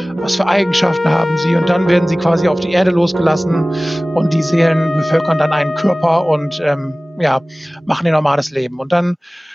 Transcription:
Already playing: tine electric piano F3 B3 D#4 G#4 C#5
0.17 tine electric piano F#3 F4 G#4 A#4
0.21 flugelhorn A#4
1.61 tine electric piano F#3 F4 G#4 C#5
1.85 tine electric piano F#3 F4 G#4 C5
2.37 tine electric piano F#3 F4 G#4 A#4
3.14 tine electric piano F#3 F4 G#4 A#4
3.51 tine electric piano D#3 C#4 F4
3.56 tine electric piano F#4 G#4, flugelhorn D#5

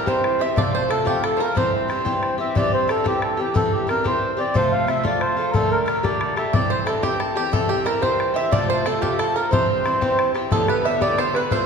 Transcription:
0.06 bouzouki G2 E3 C4 G4, accordion C5, five-string banjo C5, bodhran
0.24 bodhran
0.39 bouzouki E3 C4 G4, accordion E5, five-string banjo E5
0.56 bouzouki C3 F3 A3 F4, accordion D5, five-string banjo D5, bodhran
0.65 bodhran
0.72 accordion C5, five-string banjo C5, bodhran
0.89 bouzouki C3 F3 A3 F4, accordion A4, five-string banjo A4, bodhran
1.05 bouzouki C3 F3 A3 F4, accordion G4, five-string banjo G4, bodhran
1.24 accordion A4, five-string banjo A4, bodhran
1.37 bouzouki A3 F4, five-string banjo A#4 C5, accordion A#4
1.41 bouzouki F3
1.55 bouzouki G2 E3 C4 G4, accordion C5, five-string banjo C5, bodhran
1.65 bodhran
1.73 bodhran
1.88 bouzouki G2 E3 C4 G4, bodhran
2.05 bouzouki G2 E3 C4 G4, bodhran
2.23 bodhran
2.38 bouzouki E3 C4 G4, accordion E5
2.55 bouzouki G2 E3 C4 G4, accordion D5, bodhran
2.64 bodhran
2.73 accordion C5, bodhran
2.88 bouzouki G2 E3 C4 G4, accordion A4, bodhran
3.04 bouzouki G2 E3 C4 G4, accordion G4, bodhran
3.22 accordion A4, bodhran
3.37 bouzouki E3 C4 G4, accordion G4
3.54 bouzouki G2 E3 C4 G4, accordion A4, bodhran
3.64 bodhran
3.72 accordion G4, bodhran
3.87 bouzouki G2 E3 C4 G4, accordion A#4, bodhran
4.04 bouzouki G2 E3 C4 G4, accordion C5, bodhran
4.37 bouzouki E3 C4 G4, accordion D5
4.54 bouzouki C3 F3 A3 F4, accordion C5, bodhran
4.64 bodhran
4.72 accordion F5, bodhran
4.87 bouzouki C3 F3 A3 F4, accordion E5, bodhran
5.04 bouzouki C3 F3 A3 F4, accordion D5, bodhran
5.21 accordion C5, bodhran
5.37 bouzouki F3 A3 F4
5.51 bouzouki A#2 D3, accordion A4 A#4, bodhran
5.55 bouzouki A3 G4
5.63 bodhran
5.71 accordion A#4, bodhran
5.86 bouzouki A#2 D3 A3 G4, bodhran
6.03 bouzouki A#2 D3 A3 G4, accordion D5, bodhran
6.21 bodhran
6.36 bouzouki D3 A3 G4, accordion E5, bodhran
6.53 bouzouki G2 E3 C4 G4, five-string banjo D5, accordion D5, bodhran
6.62 bodhran
6.70 five-string banjo C5, accordion C5, bodhran
6.86 bouzouki G2 E3 C4 G4, five-string banjo A4, accordion A4, bodhran
7.02 bouzouki G2 E3 C4 G4, five-string banjo G4, accordion G4, bodhran
7.20 five-string banjo A4, accordion A4, bodhran
7.35 bouzouki E3 C4 G4, accordion G4, five-string banjo G4
7.52 bouzouki G2 E3 C4 G4, accordion A4, five-string banjo A4, bodhran
7.61 bodhran
7.69 five-string banjo G4, accordion G4, bodhran
7.84 bouzouki G2 E3 C4 G4, five-string banjo A#4, accordion A#4, bodhran
8.01 bouzouki G2 E3 C4 G4, accordion C5, five-string banjo C5, bodhran
8.20 bodhran
8.34 bouzouki E3 C4 G4, accordion E5, five-string banjo E5
8.51 bouzouki C3 F3 A3 F4, accordion D5, five-string banjo D5, bodhran
8.61 bodhran
8.69 accordion C5, five-string banjo C5
8.85 bouzouki C3 F3 A3 F4, accordion A4, five-string banjo A4, bodhran
9.01 bouzouki C3 F3 A3 F4, accordion G4, five-string banjo G4, bodhran
9.18 accordion A4, five-string banjo A4, bodhran
9.34 bouzouki F3 A3 F4, accordion A#4, five-string banjo A#4
9.51 bouzouki G2 E3 C4 G4, accordion C5, five-string banjo C5, bodhran
9.70 bodhran
9.84 bouzouki G2 E3 C4 G4, bodhran
10.01 bouzouki G2 E3 C4 G4, bodhran
10.19 bodhran
10.34 bouzouki E3 C4 G4, bodhran
10.51 bouzouki A2 D3 B3 G4, accordion A4, five-string banjo A4, bodhran
10.67 bouzouki D3 B3 G4, accordion B4, five-string banjo B4, bodhran
10.84 bouzouki A2 D3 B3 G4, accordion E5, five-string banjo E5
11.01 bouzouki A2 D3 B3 G4, accordion D5, five-string banjo D5, bodhran
11.17 bouzouki A2 D3 B3 G4, accordion C5, five-string banjo C5, bodhran
11.34 bouzouki D3 B3 G4, accordion B4, five-string banjo B4, bodhran
11.51 bouzouki A2 F3 C4 F4, accordion C5, five-string banjo C5, bodhran

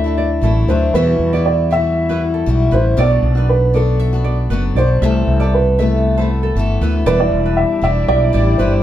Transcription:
Already playing: fretless electric bass D2, upright piano A4, nylon-string guitar E5
0.04 steel-string acoustic guitar A3 D4 E4
0.18 nylon-string guitar D5
0.41 fretless electric bass A1, steel-string acoustic guitar F#3 A3 D4 E4, nylon-string guitar A4
0.67 fretless electric bass D2, steel-string acoustic guitar F#3 A3 D4 E4, nylon-string guitar B4, upright piano C5
0.94 fretless electric bass E2, steel-string acoustic guitar E2 B2 E3 G3 E4 F#4, upright piano B4, nylon-string guitar E5
1.19 fretless electric bass E2
1.33 steel-string acoustic guitar E3 G3 E4 F#4, nylon-string guitar D5
1.46 upright piano D5
1.71 steel-string acoustic guitar E3 G3 E4 F#4, nylon-string guitar E5, upright piano E5
2.09 steel-string acoustic guitar E3 G3 E4 F#4, nylon-string guitar B4
2.34 nylon-string guitar A4
2.46 fretless electric bass B1, steel-string acoustic guitar E3 G3 E4 F#4
2.71 fretless electric bass A1, steel-string acoustic guitar E3 G3 E4 F#4, nylon-string guitar B4, upright piano C5
2.97 fretless electric bass B1, steel-string acoustic guitar B2 F#3 B3 D4 F#4, nylon-string guitar D5, upright piano D5
3.23 fretless electric bass B1
3.35 steel-string acoustic guitar B3 D4 F#4, nylon-string guitar B4
3.49 upright piano B4
3.74 steel-string acoustic guitar F#3 B3 D4 F#4, upright piano A4, nylon-string guitar D5
4.00 nylon-string guitar E5
4.13 steel-string acoustic guitar B3 D4 F#4
4.24 nylon-string guitar D5
4.50 fretless electric bass F#1, steel-string acoustic guitar F#3 B3 D4 F#4, nylon-string guitar B4
4.75 fretless electric bass B1, steel-string acoustic guitar F#3 B3 D4, upright piano C5, nylon-string guitar D5
4.80 steel-string acoustic guitar F#4
5.02 fretless electric bass C2, steel-string acoustic guitar C3 E3 A3 A4, nylon-string guitar E5
5.27 fretless electric bass C2
5.40 steel-string acoustic guitar B3 A4, nylon-string guitar D5
5.44 steel-string acoustic guitar A3
5.54 upright piano B4
5.79 steel-string acoustic guitar E3 A3 B3 A4, upright piano A4, nylon-string guitar E5
6.17 steel-string acoustic guitar A3 B3 A4, nylon-string guitar C5
6.43 nylon-string guitar A4
6.55 fretless electric bass G1, steel-string acoustic guitar E3 A3 B3
6.59 steel-string acoustic guitar A4
6.81 fretless electric bass D2, steel-string acoustic guitar E3 A3 B3 A4, nylon-string guitar B4
7.06 fretless electric bass E1, steel-string acoustic guitar E2 B2 E3 G3 D4 E4, ambient pad G3 E4 G4 D5, upright piano B4, nylon-string guitar D5
7.20 upright piano D5
7.32 fretless electric bass E1
7.46 nylon-string guitar B4
7.57 upright piano E5
7.82 fretless electric bass E1, steel-string acoustic guitar E3 G3 D4 E4, nylon-string guitar D5, upright piano E5
8.08 fretless electric bass B1, upright piano D5, nylon-string guitar E5
8.33 fretless electric bass A1, steel-string acoustic guitar E3 G3 D4 E4, nylon-string guitar D5
8.58 fretless electric bass G1, steel-string acoustic guitar E3 G3 D4 E4, nylon-string guitar B4, upright piano C5

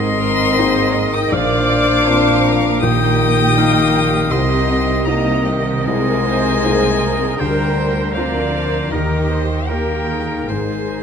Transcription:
Already playing: double bass section G#1, felt piano G#2, cello section G#2, harp G#2 A#3 A#4, french horn section C4, viola section G#4, violin section A#4 D#5, clarinet A#4, oboe D#5, violin C6
0.09 harp D#4
0.21 viola section A#4
0.58 felt piano A#3 D#4 G#4, viola section C5
0.82 harp D#3
0.95 viola section D#5
1.07 harp D#4
1.13 french horn section D#4, violin section G5, violin D#6
1.32 felt piano A#1, double bass section A#1, harp A#2, cello section A#2, french horn section D4, clarinet C5, violin section C5 F5, viola section D5, oboe F5, violin D6
1.82 harp A#3
2.07 felt piano A#3 C4 F4, harp C4, viola section C5
2.33 harp F3
2.46 viola section A#4
2.80 felt piano A#1, harp A#2, french horn section D#3, viola section G4, violin section G4 G5, clarinet A#4, oboe G5, violin D#6
3.07 harp D#4
3.32 harp D4
3.58 felt piano A#3 D#4 G4, harp D#4, oboe F5
4.07 harp D#4
4.31 felt piano C2, double bass section C2, harp C3, cello section C3, french horn section C4, clarinet A#4, violin section A#4 D#5, oboe D#5, violin C6
4.83 harp D4
5.05 felt piano A#3 D#4 G4, french horn section A#3, harp D#4, clarinet A#4, violin section D#5, oboe D#5, violin A#5
5.34 harp G3
5.45 french horn section D#3, violin section G4, violin D#5
5.61 harp D#4
5.84 felt piano C2, harp C3, french horn section G#3, viola section G#4, clarinet A#4, violin section C5, oboe D#5, violin G#5
6.25 viola section C5
6.39 harp C4
6.63 felt piano A#3 D#4 G#4, harp D#4, viola section G#4
6.90 harp G#3
7.15 harp D#4
7.38 double bass section D2, felt piano D2, cello section D3, french horn section G3, harp D4, viola section A#4, violin section A#4, clarinet A#4, oboe C5, violin G5
7.64 harp F4
7.78 viola section C5
7.89 harp C4
8.14 french horn section F3, felt piano C4 F4, violin section A#4, clarinet A#4, oboe C5, viola section D5, violin F5
8.18 felt piano A#4
8.40 harp A#3
8.67 harp F4
8.91 double bass section D#2, felt piano D#2, harp D#3, french horn section D#3, cello section D#3, violin section G4, clarinet G4, oboe A#4, viola section A#4, violin D#5
9.17 harp G5
9.31 viola section C5
9.43 harp F4
9.68 felt piano A#3 A#4 G5, french horn section A#3, clarinet G4, oboe A#4, viola section A#4, violin section A#4, violin G5
9.95 harp D#4
10.10 clarinet G#4
10.49 double bass section G#1, harp G#2, cello section G#2, felt piano G#2, french horn section G#3, viola section G#4, clarinet A#4, violin section A#4 C5, oboe C5, violin G#5
10.77 harp G#4

